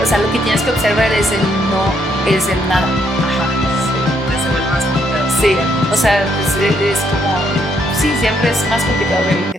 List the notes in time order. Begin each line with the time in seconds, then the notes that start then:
Already playing: A2 D3 D4 F4 A4 D5
0.00 D4 F4 A4
0.10 D1 D2 A2 D3 F4 A4 C5, kick, crash
0.21 D4 F4 A4
0.33 D1 D2 A2 D3 F3 D4 F4 A4
0.54 D1 D2 A2 D3 F3 D4 F4 A4 F5, snare, crash
0.66 D4 F4 A4
0.76 A1 D2 A2 D3 F3 D4 F4 F5, kick
0.98 D1 D2 A2 D3 F3 D4 F4 A4 D5, kick, crash
1.20 D1 D2 A2 D3 F3 D4 F4 A4, kick
1.42 D1 D2 A2 D3 F3 D4 F4 A4 D5, snare, crash
1.64 D1 D2 A2 D3 F3 D4 F4 A4
1.75 D4 F4 A4
1.86 A1 D2 A2 D3 F4 A4 D5, kick, crash
1.98 D4 F4 A4
2.08 C2 D2 A2 D3 F3 D4 F4 A4
2.30 D2 A2 D3 F3 D4 F4 A4 D5, snare, crash
2.42 D4 F4 A4
2.53 D1 D2 A2 D3 F3 D4 F4, kick
2.57 A4
2.74 C2 C3 G3 C4 E4 G4 C5 E5, kick, crash
2.97 C2 C3 G3 C4 E4 C5, kick
3.07 D5
3.19 C2 C3 G3 C4 E4 G4 C5, snare, crash
3.39 C2 C3 G3 C4 E4 E5
3.44 C5
3.52 C4 E4 C5
3.63 C2 C3 G3 C4 E4 G4 C5, kick, crash
3.74 C4 E4 C5
3.84 C2 C3 G3 C4 E4
4.06 C2 C3 G3 C4 E4 G4 C5 G5, snare, crash
4.17 C4 C5
4.28 G1 C3 G3 C4 E4 C5 G5, kick
4.50 C2 C3 G3 C4 E4 G4 C5, kick, crash
4.72 C2 C3 G3 C4 E4 C5, kick
4.94 C2 C3 G3 C4 E4 G4 C5 E5, snare, crash
5.15 C2 C3 G3 C4 E4 C5
5.27 C4 E4 C5
5.38 G1 C3 G3 C4 E4 G4 C5 E5, kick, crash
5.48 C4 E4 C5
5.60 A1 C3 G3 C4 E4
5.81 A1 C3 G3 C4 E4 G4 C5, snare, crash
5.92 C4 E4 C5
6.03 G1 G2 D3 G3 B3 D4 G4 B4, kick
6.25 G1 G2 D3 G3 B3 D4 B4 G5, crash
6.47 G1 G2 D3 G3, kick
6.61 F5
6.69 G1 G2 D3 G3 B3 D4 G4 B4, snare, crash
6.91 G1 G2 D3 G3 B3 G5
7.02 G3 B3 D4 B4
7.12 G1 G2 D3 G3 D4 G4 B4 G5, kick, crash
7.24 G3 B3 D4 B4
7.34 G1 G2 D3 G3 B3 D4 B4 F5
7.56 G1 G2 D3 G3 B3 D4 G4 A4 G5, snare, crash
7.60 B4
7.67 G3 B3 D4 B4
7.77 D1 G2 D3 G3 B3 D4 B4 A5, kick
7.99 G1 G2 D3 G3 B3 D4 G4 A4 B4 B5, kick, crash
8.21 G1 G2 D3 G3 B3 D4 A5, kick
8.26 B4
8.43 G1 G2 D3 G3 B3 D4 G4 B4 G5, snare, crash
8.65 G1 G2 D3 G3 B3 D4 B5
8.76 G3 B3 D4 B4
8.87 D1 G2 D3 G3 D4 G4 B4, kick, crash
8.98 G3 B3 D4 B4
9.09 F2 G2 D3 G3 B3 B4
9.30 G2 D3 G3 B3 D4 G4 B4, snare, crash
9.42 G3 D4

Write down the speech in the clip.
O sea, lo que tienes que observar es el no, es el nada. Ajá, sí. Entonces se vuelve más complicado. sí. o sea, pues es como, sí, siempre es más complicado ver lo que